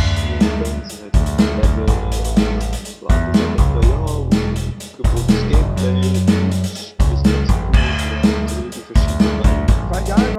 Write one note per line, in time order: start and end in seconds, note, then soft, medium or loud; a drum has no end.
0.00 0.78 D2 medium
0.16 closed hi-hat medium
0.41 snare loud
0.41 closed hi-hat medium
0.65 closed hi-hat medium
0.89 closed hi-hat medium
1.14 1.57 D2 medium
1.14 kick medium
1.14 closed hi-hat medium
1.26 closed hi-hat medium
1.38 snare loud
1.38 closed hi-hat medium
1.63 1.84 D2 medium
1.63 kick loud
1.63 closed hi-hat medium
1.88 2.74 A1 medium
1.88 kick loud
1.88 closed hi-hat medium
2.12 closed hi-hat medium
2.24 closed hi-hat medium
2.36 snare loud
2.36 closed hi-hat medium
2.61 closed hi-hat medium
2.73 closed hi-hat medium
2.85 closed hi-hat medium
3.09 3.53 E2 medium
3.09 kick medium
3.09 closed hi-hat medium
3.34 snare loud
3.34 closed hi-hat medium
3.58 3.80 C#2 medium
3.58 kick medium
3.58 closed hi-hat medium
3.82 4.69 E1 medium
3.82 kick loud
3.82 closed hi-hat medium
4.07 closed hi-hat medium
4.31 snare loud
4.31 closed hi-hat medium
4.56 closed hi-hat medium
4.80 closed hi-hat medium
5.04 5.48 E1 medium
5.04 kick medium
5.04 closed hi-hat medium
5.16 closed hi-hat medium
5.28 snare loud
5.28 closed hi-hat medium
5.53 5.75 F#1 medium
5.53 kick loud
5.53 closed hi-hat medium
5.76 6.64 F#2 medium
5.76 closed hi-hat medium
6.03 closed hi-hat medium
6.14 closed hi-hat medium
6.27 snare loud
6.27 closed hi-hat medium
6.51 closed hi-hat medium
6.64 closed hi-hat medium
6.75 closed hi-hat medium
6.99 7.43 C#2 medium
6.99 kick medium
6.99 closed hi-hat medium
7.24 snare loud
7.24 closed hi-hat medium
7.49 7.71 A1 medium
7.49 kick medium
7.49 closed hi-hat medium
7.73 8.60 D2 medium
7.73 kick loud
7.73 crash loud
7.99 closed hi-hat medium
8.23 snare loud
8.23 closed hi-hat medium
8.48 closed hi-hat medium
8.72 closed hi-hat medium
8.96 9.38 D2 medium
8.96 kick medium
8.96 closed hi-hat medium
9.08 closed hi-hat medium
9.20 snare loud
9.20 closed hi-hat medium
9.44 9.66 D2 medium
9.44 kick medium
9.44 closed hi-hat medium
9.68 10.35 A1 medium
9.68 kick loud
9.68 closed hi-hat medium
9.93 closed hi-hat medium
10.06 closed hi-hat medium
10.17 snare loud
10.17 closed hi-hat medium